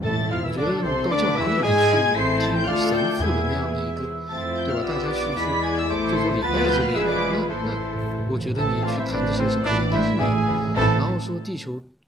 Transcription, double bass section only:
\new Staff \with { instrumentName = "Double bass section" } { \clef bass \time 2/4 \key a \minor \tempo 4 = 112 a,8 f,16 e,16 d,8 c,8 | d,8 e,8 gis,4 | a,,4 d,4 | e,4. r8 |
f,4 b,,4 | e,4 a,,4 | d,4 e,,4 | a,,4. r8 |
a,,4 a,,4 | a,,4 a,,4 | a,,8 r4. | }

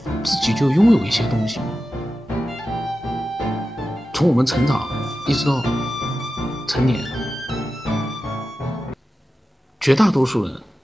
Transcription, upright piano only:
\new Staff \with { instrumentName = "Upright piano" } { \clef bass \time 3/4 \key d \minor \tempo 4 = 161 <d, d f a e'>8 r8 <a,, a, d f a e'>8 r8 <d, d f a e'>8 r32 g,,32 gis,,32 a,,32 | <bes,, bes, d f bes f'>8 r8 <f,, f, d f bes f'>8 r8 <bes,, bes, d f bes f'>8 r8 | <bes,, bes, e g bes g'>8 r8 <bes,, bes, e g bes g'>8 r8 <bes,, bes, e g bes g'>8 r8 | <a,, a, f a d' a'>8 r8 <a,, a, f a d' a'>8 r8 <a,, a, e a cis' a'>8 r8 |
<d, d a c' f'>8 r8 <a,, a, d a c' f'>8 r8 <d, d a c' f'>8 r8 | <bes,, bes, d f bes f'>8 r8 <f,, f, d f bes f'>8 r8 <bes,, bes, d f bes f'>8 r8 | <bes,, bes, d a bes g'>8 r8 <bes,, bes, d a bes g'>8 r8 <bes,, bes, d a bes g'>8 r8 | <a,, a, d e a e'>8 r8 <a,, a, cis e a e'>8 r8 <e,, e, cis e a e'>8 r32 b,,32 c,32 r32 | }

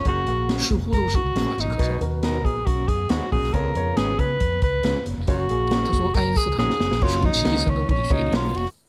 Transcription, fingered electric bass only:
\new Staff \with { instrumentName = "Fingered electric bass" } { \clef bass \time 4/4 \key fis \major \tempo 4 = 138 fis,,8 ais,,4 eis,,8 fis,,8. cis,16 ais,,16 r16 gis,,16 ais,,16 | b,,8 dis,4 ais,,8 b,,8 fis,8 dis,16 r16 ais,,16 b,,16 | cis,8 eis,8 gis,,8 cis8 eis,8 cis,8 cis,16 r16 fis,,16 eis,,16 | fis,,8 ais,,4 eis,,8 fis,,8 r16 cis,16 ais,,16 r16 fis,,16 ais,,16 |
fis,,8. ais,,16 cis,8 cis,8 ais,,8 cis,8 b,,8 eis,,8 | }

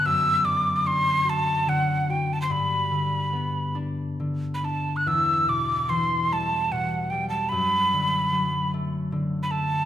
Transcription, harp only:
\new Staff \with { instrumentName = "Harp" } { \clef bass \time 3/4 \key d \mixolydian \tempo 4 = 73 fis,8 d8 d'8 fis'8 d8 fis'8 | g,8 d8 b8 d'8 d8 d'8 | e,8 b,8 e8 g8 b,8 g8 | fis,8 d8 fis8 a8 d8 a8 | }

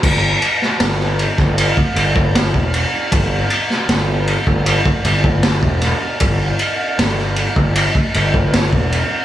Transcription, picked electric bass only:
\new Staff \with { instrumentName = "Picked electric bass" } { \clef bass \time 4/4 \key e \dorian \tempo 4 = 78 g,,8 r8 g,,8. g,,8 r16 g,,8. e,,8 r16 | g,,8 r8 g,,8. g,,8 r16 g,,8. e,,8 r16 | g,,8 r8 g,,8. g,,8 r16 g,,8. e,,8 r16 | }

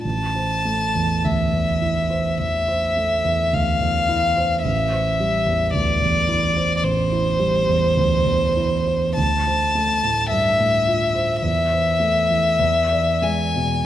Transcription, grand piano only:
\new Staff \with { instrumentName = "Grand piano" } { \clef bass \time 4/4 \key a \minor \tempo 4 = 53 a,,16 c''16 a16 e,16 d,16 e,16 e'16 c''16 e,16 c''16 a16 e,16 d,16 e,16 e'16 c''16 | a,,16 c''16 g16 e,16 d,16 e,16 e'16 c''16 a,,16 e'16 g16 e,16 d,16 e,16 e'16 c''16 | d,16 c''16 a16 a,16 g,16 a,16 f'16 c''16 e,16 c''16 a16 e16 e,16 d''16 gis16 b,16 | }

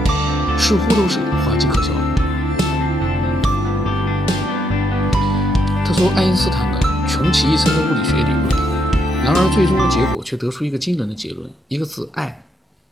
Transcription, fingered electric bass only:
\new Staff \with { instrumentName = "Fingered electric bass" } { \clef bass \time 4/4 \key d \dorian \tempo 4 = 71 d,8 d,8. r16 d,8 d,8 d,8 d,8 f,,8 | g,,8 g,,8. r16 g,,8 g,,8 g,,8 g,,8 c,8 | d,8 d,8. r16 d,8 d,8 d,8 d,8 b,,8 | }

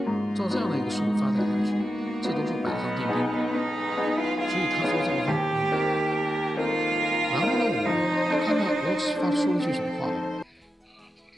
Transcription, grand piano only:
\new Staff \with { instrumentName = "Grand piano" } { \time 3/4 \key gis \dorian \tempo 4 = 69 gis,8 <b dis' fis'>4 <b dis' fis'>4 <b dis' fis'>8 | b,,8 <b dis' gis'>4 <b dis' gis'>4 <b dis' gis'>8 | \key c \dorian ees,8 <c' ees' bes'>4 <c' ees' bes'>4 <c' ees' bes'>8 | f,8 <c' ees' a'>4 <c' ees' a'>4 <c' ees' a'>8 | }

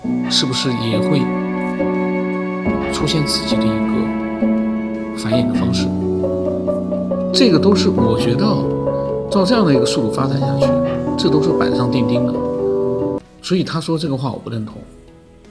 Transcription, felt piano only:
\new Staff \with { instrumentName = "Felt piano" } { \time 3/4 \key b \minor \tempo 4 = 68 << { r2. | r2. | e''4. d''8 cis''4 | b'2 a'4 |
cis''2 b'4 | } \\ { b,,4 <fis d' cis''>4 <fis d' cis''>4 | cis,4 <a e' cis''>4 <a e' cis''>4 | b,,16 fis,16 d'16 fis'16 cis''16 d''8 d''8 fis'16 fis,16 d'16 | cis,16 cis16 cis'16 a'16 cis''16 a'16 cis''16 a'16 cis''16 a'16 cis16 cis'16 |
e,16 b,16 d'16 g'16 b'16 d'16 b'16 d''8 g'16 b,16 d'16 | } >> }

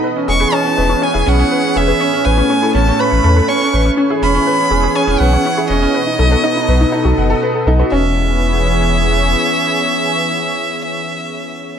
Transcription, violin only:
\new Staff \with { instrumentName = "Violin" } { \time 4/4 \key e \major \tempo 4 = 122 r8 cis'''8 a''4 gis''8 fis''4 e''8~ | e''8 gis''4 a''8 b''4 cis'''8. r16 | r8 b''4. gis''8 fis''4 dis''8~ | dis''2. r4 |
e''1~ | e''1 | }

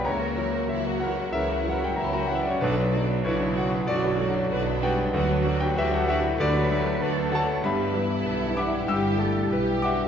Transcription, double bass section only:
\new Staff \with { instrumentName = "Double bass section" } { \clef bass \time 4/4 \key b \minor \tempo 4 = 95 cis,4 cis,4 cis,4 cis,4 | b,,4 b,,4 b,,4 b,,4 | d,4 d,4 d,4 d,4 | \key e \minor g,,4 b,,4 g,,4 b,,4 | }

